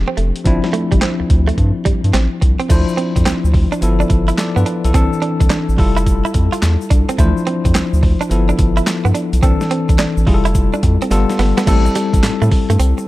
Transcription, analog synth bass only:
0.18 F1
0.46 G1
0.92 G1
1.20 D2
1.30 D2
1.58 G2
1.86 G2
2.04 G2
2.14 A1
2.42 C2
2.70 D2
3.16 F2
3.26 D2
3.44 D2
3.82 G1
4.10 G1
4.57 G2
4.85 B1
4.94 C2
5.41 C2
5.51 A1
5.69 A1
5.79 F1
6.35 F2
6.63 E2
6.91 C2
7.19 D2
7.65 F2
7.75 D2
7.93 D2
8.31 G1
8.59 G1
9.05 G2
9.33 B1
9.43 C2
9.89 C2
9.99 A1
10.17 A1
10.27 F1
10.83 F2
11.11 G1
11.39 G1
11.67 A1
12.14 A1
12.24 A2
12.42 A2
12.70 G2
12.80 C2

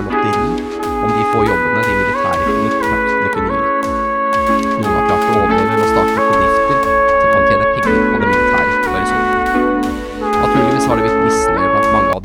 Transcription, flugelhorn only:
0.12 G#4
0.79 G#4
1.47 B4
2.15 C#5
2.82 B4
3.35 A4
3.50 C#5
3.83 C#5
4.84 G#4
5.51 A4
6.18 C#5
6.85 C#5
7.87 B4
8.20 B4
8.87 F#4
10.22 G#4
10.90 A4
11.57 C#5

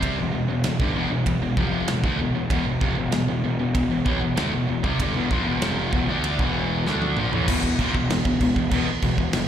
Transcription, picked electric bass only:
Already playing: C2
0.19 E1
0.34 E1
0.48 E1
0.66 E1
0.80 G1
0.95 E1
1.10 E1
1.26 E1
1.41 E1
1.57 F1
1.88 E1
2.04 D2
2.19 E1
2.35 E1
2.50 E1
2.66 E1
2.82 F1
2.97 E1
3.13 E1
3.29 E1
3.44 E1
3.60 E1
3.75 E1
3.91 E1
4.06 B1
4.22 E1
4.38 D2
4.53 E1
4.69 E1
4.84 C2
5.00 G1
5.15 E1
5.31 A#1
5.46 E1
5.61 F1
5.93 E1
6.08 D2
6.39 E1
6.85 D2
7.17 A#1
7.32 A1
7.48 E1
7.64 E1
7.79 A#1
7.95 E1
8.10 E1
8.25 E1
8.41 E1
8.56 E1
8.72 E1
8.86 muted picked electric bass stroke
9.03 E1
9.18 E1
9.34 E1

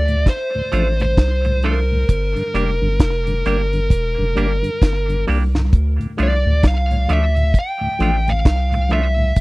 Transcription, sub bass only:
Already playing: D2
0.73 A1
1.18 C2
2.09 G1
2.54 F1
2.81 G1
3.00 F1
3.46 G1
3.90 E1
4.19 F1
4.37 G1
4.81 G1
5.29 C2
5.73 D2
6.19 C2
6.46 D2
6.64 C2
7.09 D2
8.00 A1
8.45 C2
9.37 G1

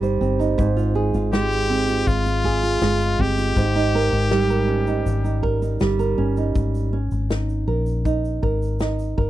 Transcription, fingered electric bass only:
Already playing: G1
0.21 G1
0.59 G#1
1.14 G#1
2.07 G#1
2.82 G1
3.19 G1
3.57 G#1
4.13 G#1
5.06 G#1
5.81 G1
6.18 G1
6.56 G#1
7.12 G#1
7.67 A#1
8.43 G#1
9.18 G1

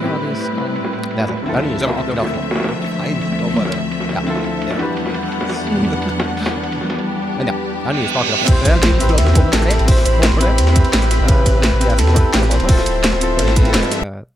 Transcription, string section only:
Already playing: A2 G3 C4 E4 B4
1.46 D2 F3 A3 C4 E5
4.79 E2 G3 B3 D4 F#5
6.90 G4
8.48 C4 G4 B5
12.69 F3 E5

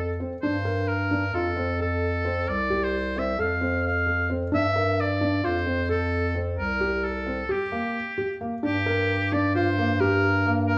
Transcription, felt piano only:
0.20 C4
0.43 D4
0.65 A#4
1.11 D4
1.34 F4
1.57 C4
1.80 A4
2.25 C4
2.70 G4
3.16 C4
3.39 A4
3.61 C4
4.06 A4
4.30 C4
4.52 D4
4.76 A#4
5.21 D4
5.44 F4
5.66 C4
5.89 A4
6.35 C4
6.81 G4
7.27 C4
7.49 G4
7.72 A#3
8.18 G4
8.41 A#3
8.63 D4
8.86 A#4
9.32 D4
9.55 F4
9.78 A#3
10.00 G4
10.46 A#3

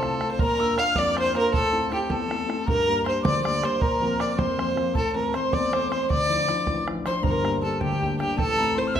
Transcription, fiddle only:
Already playing: A4
0.31 C5
0.39 A#4
0.78 F5
0.98 D5
1.19 C5
1.38 A#4
1.54 A4
1.94 G4
2.12 A4
2.69 A#4
3.08 C5
3.26 D5
3.46 D5
3.65 C5
3.81 A#4
4.21 D5
4.38 C5
4.97 A4
5.16 A#4
5.35 C5
5.54 D5
5.73 C5
5.92 C5
6.10 D5
7.07 C5
7.27 A#4
7.64 A4
7.83 G4
8.20 G4
8.40 A4
8.78 C5
8.95 E5

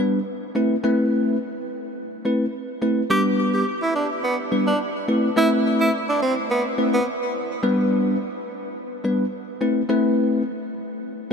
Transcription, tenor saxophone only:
3.11 G4
3.54 G4
3.82 E4
3.95 D4
4.24 B3
4.67 D4
5.37 E4
5.80 E4
6.09 D4
6.22 C4
6.50 B3
6.94 B3

